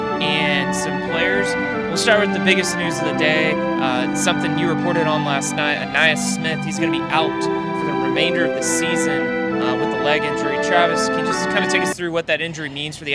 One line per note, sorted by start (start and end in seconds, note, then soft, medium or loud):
0.00 1.04 C2 soft
0.00 1.12 C3 soft
0.00 0.34 F#3 soft
0.00 0.11 A3 soft
0.00 1.12 C4 soft
0.00 1.06 D4 soft
0.00 1.72 D4 soft
0.00 1.12 F#4 soft
0.00 0.14 A4 soft
0.00 1.04 F#5 soft
0.00 1.04 A5 soft
0.10 1.07 F#3 soft
0.10 0.58 A3 soft
0.10 1.07 F#4 medium
0.35 0.84 F#3 soft
0.59 1.12 A3 soft
0.85 1.12 F#3 soft
1.07 2.80 B1 soft
1.07 2.88 B2 soft
1.07 1.72 B3 medium
1.07 1.90 D4 soft
1.07 1.75 B4 medium
1.07 1.90 F5 soft
1.07 1.91 G5 soft
1.31 2.88 F3 soft
1.53 3.06 G3 soft
1.73 1.94 A3 soft
1.73 2.15 D4 soft
1.73 1.93 A4 medium
1.93 2.60 G3 medium
1.93 2.82 D4 soft
1.93 2.37 F4 soft
1.93 2.62 G4 medium
1.93 2.82 F5 soft
1.93 2.82 G5 soft
2.16 2.60 D4 soft
2.38 2.88 F4 soft
2.61 2.84 F3 soft
2.61 2.88 D4 soft
2.61 2.84 F4 soft
2.83 3.79 C2 soft
2.83 3.85 C3 soft
2.83 3.81 E3 soft
2.83 3.81 C4 soft
2.83 2.94 E4 soft
2.83 3.81 E5 soft
2.83 3.79 G5 soft
2.93 3.02 F4 soft
3.00 3.10 E4 soft
3.07 4.29 G3 soft
3.07 3.19 F4 soft
3.17 3.27 E4 soft
3.25 3.35 F4 soft
3.32 3.85 C4 soft
3.32 3.44 E4 soft
3.42 3.53 F4 soft
3.51 3.80 E4 medium
3.56 3.85 E4 soft
3.80 6.53 G1 soft
3.80 5.23 G2 soft
3.80 6.79 G2 soft
3.80 5.71 D3 soft
3.80 6.49 B3 soft
3.80 5.72 D4 medium
3.80 6.49 G5 soft
3.80 4.67 G5 soft
4.05 5.99 D3 soft
4.30 5.75 G3 soft
4.54 5.02 B3 soft
4.78 5.26 G4 soft
4.78 5.23 A5 soft
5.03 5.50 B3 soft
5.26 7.68 G4 soft
5.26 5.75 G5 soft
5.51 6.79 B3 soft
5.75 6.24 G3 soft
5.75 6.25 F5 soft
6.00 6.49 D3 soft
6.25 7.21 G3 soft
6.25 6.73 G5 soft
6.50 6.79 D3 soft
6.74 9.47 C2 soft
6.74 9.50 C3 soft
6.74 8.12 E3 soft
6.74 7.19 E4 soft
6.74 8.17 E4 medium
6.74 9.47 G5 soft
6.74 7.65 A5 soft
6.98 8.82 C4 soft
7.22 8.60 G3 soft
7.22 7.67 G4 soft
7.45 7.90 E4 soft
7.68 8.59 G4 soft
7.68 8.14 G4 soft
7.68 8.16 G5 soft
7.92 8.37 E4 soft
8.15 8.61 C4 soft
8.15 9.55 G4 soft
8.15 8.63 C5 medium
8.15 8.61 E5 soft
8.39 9.55 E4 soft
8.60 9.05 G3 soft
8.60 9.49 B3 medium
8.60 9.49 E4 soft
8.60 9.51 B4 medium
8.60 9.07 A5 soft
8.83 9.27 C4 soft
9.06 9.55 G3 soft
9.06 9.51 G5 soft
9.28 11.93 C4 soft
9.50 11.93 C2 medium
9.50 10.84 C3 medium
9.50 11.93 C3 soft
9.50 10.42 A3 medium
9.50 10.42 E4 soft
9.50 10.42 A4 medium
9.50 9.96 F#5 soft
9.50 10.42 A5 soft
9.74 11.50 F#3 soft
9.96 11.29 A3 soft
9.96 11.30 E5 medium
10.21 10.65 D4 soft
10.43 11.29 A3 medium
10.43 10.88 D4 medium
10.43 10.86 F#4 soft
10.43 11.33 A4 medium
10.43 11.93 A5 medium
10.66 11.08 D4 soft
10.87 11.30 C4 medium
10.87 11.93 F#4 soft
11.09 11.93 D4 soft
11.30 11.93 F#3 medium
11.30 11.72 A3 soft
11.30 11.93 D4 medium
11.30 11.93 F#4 medium
11.30 11.93 F#5 medium
11.52 11.93 F#3 soft
11.73 11.93 A3 soft